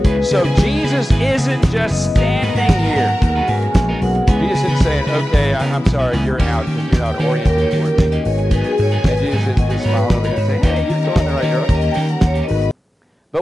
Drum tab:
CC |----------------|----------------|----------------|x---------------|
HH |x-oxx-oxx-oxx-ox|x-oxx-oxx-oxx-ox|x-oxx-oxx-oxx-ox|-xox-xoxxxox-xox|
SD |----o-------o-o-|----o-------o---|----o-------o-o-|----o-------o---|
BD |o---o---o---o---|o---o---o---o---|o---o---o---o---|o---o---o---o---|

CC |----------------|----------------|
HH |xxox-xoxxxox-xox|xxox-xoxxxox-xox|
SD |----o-------o---|----o-------o---|
BD |o---o---o---o---|o---o---o---o---|